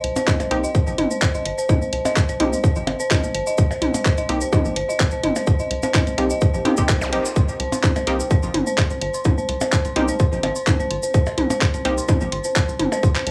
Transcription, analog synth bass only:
0.04 0.12 C2 loud
0.40 0.47 C2 medium
0.51 0.66 C2 medium
0.87 0.94 A#1 loud
0.98 1.06 G1 medium
1.34 1.41 C2 medium
1.45 1.53 G1 medium
1.69 1.77 C2 loud
1.93 2.01 C2 medium
2.29 2.36 C2 medium
2.40 2.55 C2 medium
2.76 2.83 A#1 loud
2.87 2.95 G1 medium
3.23 3.30 C2 medium
3.34 3.42 G1 medium
3.58 3.66 C2 loud
3.82 3.90 C2 medium
4.18 4.25 C2 medium
4.29 4.44 C2 medium
4.65 4.72 A#1 loud
4.76 4.84 G1 medium
5.12 5.19 C2 medium
5.24 5.31 G1 medium
5.47 5.55 C2 medium
5.71 5.79 C2 medium
6.07 6.14 C2 medium
6.18 6.33 C2 medium
6.54 6.61 A#1 loud
6.78 6.85 C2 medium
6.89 7.14 C2 loud
7.13 7.20 A#1 medium
7.36 7.44 C2 loud
7.60 7.68 C2 medium
7.96 8.03 C2 medium
8.07 8.22 C2 medium
8.43 8.50 A#1 loud
8.54 8.62 G1 medium
8.90 8.97 C2 medium
9.02 9.09 G1 medium
9.25 9.33 C2 loud
9.49 9.57 C2 medium
9.85 9.92 C2 medium
9.96 10.11 C2 loud
10.32 10.39 A#1 loud
10.43 10.51 G1 medium
10.80 10.86 C2 medium
10.91 10.98 G1 medium
11.14 11.22 C2 loud
11.38 11.46 C2 medium
11.74 11.81 C2 medium
11.85 12.00 C2 medium
12.21 12.28 A#1 loud
12.32 12.40 G1 medium
12.68 12.75 C2 medium
12.79 12.87 G1 medium
13.03 13.11 C2 loud
13.27 13.30 C2 loud

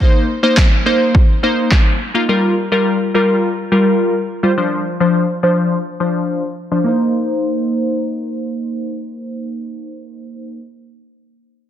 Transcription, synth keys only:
0.00 0.25 A#3 medium
0.00 0.26 D#4 medium
0.00 0.26 C5 loud
0.43 0.68 A#3 medium
0.43 0.68 D#4 medium
0.43 0.69 C5 medium
0.86 1.20 A#3 medium
0.86 1.20 D#4 medium
0.86 1.20 C5 medium
1.43 1.85 A#3 medium
1.43 1.86 D#4 medium
1.43 1.86 C5 medium
2.14 2.23 A#3 medium
2.14 2.23 D#4 medium
2.14 2.23 F4 medium
2.29 2.54 G3 medium
2.29 2.54 F4 medium
2.29 2.54 A#4 medium
2.72 2.97 G3 medium
2.72 2.97 F4 medium
2.72 2.97 A#4 medium
3.14 3.48 G3 medium
3.14 3.48 F4 medium
3.14 3.49 A#4 medium
3.72 4.14 G3 medium
3.72 4.14 F4 medium
3.72 4.14 A#4 medium
4.43 4.52 G3 medium
4.43 4.52 F4 medium
4.43 4.52 C5 medium
4.57 4.83 F3 medium
4.57 4.83 D4 medium
4.57 4.83 C5 medium
5.00 5.26 F3 medium
5.00 5.26 D4 medium
5.00 5.26 C5 medium
5.43 5.77 F3 medium
5.43 5.77 D4 medium
5.43 5.77 C5 medium
6.00 6.42 F3 medium
6.00 6.43 D4 medium
6.00 6.43 C5 medium
6.71 6.80 F3 medium
6.71 6.80 D4 medium
6.71 6.80 C5 medium
6.84 10.60 A#3 medium
6.84 10.61 D#4 medium
6.84 10.62 C5 medium

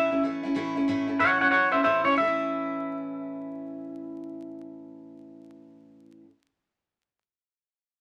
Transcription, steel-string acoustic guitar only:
0.00 0.11 A2 medium
0.00 0.12 E3 medium
0.00 0.12 A3 medium
0.00 0.11 C#4 medium
0.11 0.23 A3 soft
0.11 0.24 C#4 soft
0.11 0.23 E4 medium
0.23 0.44 E3 medium
0.23 0.44 A3 medium
0.23 0.44 C#4 medium
0.23 0.42 E4 medium
0.43 0.55 A3 medium
0.43 0.55 C#4 medium
0.43 0.55 E4 medium
0.55 0.75 A2 medium
0.55 0.76 E3 medium
0.55 0.76 A3 loud
0.55 0.76 C#4 medium
0.55 0.74 E4 loud
0.76 0.88 A3 medium
0.76 0.88 C#4 medium
0.76 0.88 E4 medium
0.88 1.08 A2 medium
0.88 1.08 E3 medium
0.88 1.08 A3 loud
0.88 1.07 C#4 medium
0.88 1.06 E4 medium
1.08 1.19 A3 soft
1.08 1.20 C#4 medium
1.08 1.20 E4 medium
1.20 1.40 A2 medium
1.20 1.40 E3 medium
1.20 1.40 A3 medium
1.20 1.39 C#4 medium
1.20 1.38 E4 medium
1.39 1.51 A3 soft
1.39 1.51 C#4 soft
1.39 1.52 E4 medium
1.51 1.72 E3 medium
1.51 1.72 A3 medium
1.51 1.72 C#4 medium
1.51 1.71 E4 medium
1.72 1.83 A3 soft
1.72 1.84 C#4 medium
1.72 1.84 E4 medium
1.84 2.04 A2 medium
1.84 2.04 E3 medium
1.84 2.05 A3 medium
1.84 2.04 C#4 medium
1.84 2.03 E4 medium
2.04 2.17 A3 soft
2.04 2.17 C#4 medium
2.04 2.16 E4 medium
2.11 6.22 A2 medium
2.16 6.24 E3 medium
2.16 6.26 A3 medium
2.24 6.28 C#4 medium
2.24 6.30 E4 medium

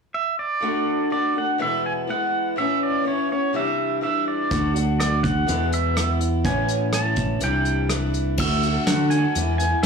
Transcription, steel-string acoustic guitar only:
0.61 1.09 D3 medium
0.61 1.10 A3 medium
0.61 1.11 D4 medium
0.61 1.12 F#4 medium
1.10 1.35 D3 soft
1.10 1.35 A3 soft
1.10 1.34 D4 medium
1.10 1.32 F#4 soft
1.33 1.59 A3 soft
1.33 1.60 D4 soft
1.33 1.59 F#4 soft
1.58 2.08 E2 medium
1.58 2.08 B2 medium
1.58 2.06 E3 medium
1.58 2.08 G#3 medium
1.58 2.08 B3 medium
1.58 2.09 E4 medium
2.07 2.56 E3 medium
2.07 2.57 G#3 medium
2.07 2.57 B3 medium
2.07 2.57 E4 medium
2.56 3.05 A2 medium
2.56 3.03 E3 medium
2.56 3.04 B3 medium
2.56 3.04 C#4 medium
2.56 3.05 E4 medium
3.04 3.29 E3 soft
3.04 3.30 B3 medium
3.04 3.29 C#4 soft
3.04 3.28 E4 medium
3.29 3.54 B3 soft
3.29 3.54 C#4 soft
3.29 3.54 E4 soft
3.53 4.02 C3 medium
3.53 4.00 E3 medium
3.53 4.01 G3 medium
3.53 4.02 D4 medium
3.53 4.03 E4 medium
4.01 4.50 E3 soft
4.01 4.51 G3 soft
4.01 4.51 D4 medium
4.01 4.52 E4 medium
4.50 4.75 D3 medium
4.50 4.76 A3 medium
4.50 4.75 D4 medium
4.50 4.73 F#4 medium
4.74 4.99 A3 soft
4.74 5.00 D4 soft
4.74 4.99 F#4 soft
5.00 5.47 D3 soft
5.00 5.47 A3 medium
5.00 5.48 D4 medium
5.00 5.49 F#4 soft
5.47 5.96 E2 medium
5.47 5.96 B2 medium
5.47 5.94 E3 medium
5.47 5.95 G#3 medium
5.47 5.95 B3 medium
5.47 5.97 E4 medium
5.95 6.44 E3 medium
5.95 6.45 G#3 medium
5.95 6.44 B3 medium
5.95 6.45 E4 medium
6.44 6.93 A2 medium
6.44 6.92 E3 medium
6.44 6.93 B3 medium
6.44 6.94 C#4 medium
6.44 6.94 E4 medium
6.93 7.40 E3 medium
6.93 7.43 B3 soft
6.93 7.42 C#4 medium
6.97 7.42 E4 medium
7.41 7.90 C3 medium
7.41 7.89 E3 medium
7.41 7.91 G3 medium
7.41 7.90 D4 medium
7.41 7.91 E4 medium
7.90 8.38 E3 medium
7.90 8.39 G3 soft
7.90 8.38 D4 medium
7.90 8.40 E4 medium
8.38 8.63 D3 medium
8.38 8.63 A3 medium
8.38 8.63 D4 medium
8.38 8.63 F#4 medium
8.64 8.88 A3 soft
8.64 8.88 D4 soft
8.64 8.88 F#4 soft
8.88 9.12 D3 medium
8.88 9.12 A3 medium
8.88 9.12 D4 medium
8.88 9.12 F#4 medium
9.14 9.36 A3 soft
9.14 9.37 D4 soft
9.14 9.37 F#4 medium
9.36 9.60 E3 medium
9.36 9.60 G#3 medium
9.36 9.60 B3 medium
9.36 9.58 E4 medium
9.60 9.84 E3 soft
9.60 9.84 G#3 soft
9.60 9.84 B3 medium
9.60 9.84 E4 soft

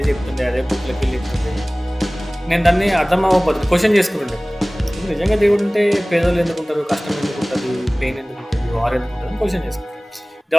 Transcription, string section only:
0.00 7.83 D#4 medium
0.00 2.61 G#4 medium
0.00 2.61 B4 medium
0.00 7.83 F#5 medium
2.65 7.83 A#4 medium
2.65 7.83 C#5 medium
7.87 10.41 D#4 medium
7.87 10.41 G#4 medium
7.87 10.41 B4 medium
7.87 10.41 F#5 medium

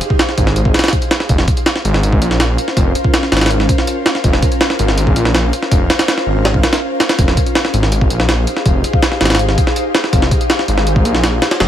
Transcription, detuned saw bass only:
0.38 0.73 G#1 loud
1.29 1.46 F1 loud
1.85 2.20 G#1 loud
2.21 2.57 A#1 medium
2.77 2.93 F1 loud
3.32 3.67 G#1 loud
4.24 4.41 F1 loud
4.79 5.15 G#1 loud
5.16 5.51 A#1 medium
5.71 5.88 F1 loud
6.26 6.62 G#1 loud
7.19 7.35 F1 loud
7.73 8.09 G#1 loud
8.10 8.46 A#1 medium
8.66 8.82 F1 loud
9.21 9.56 G#1 loud
10.13 10.30 F1 loud
10.68 11.04 G#1 loud
11.05 11.40 A#1 medium
11.60 11.68 F1 loud

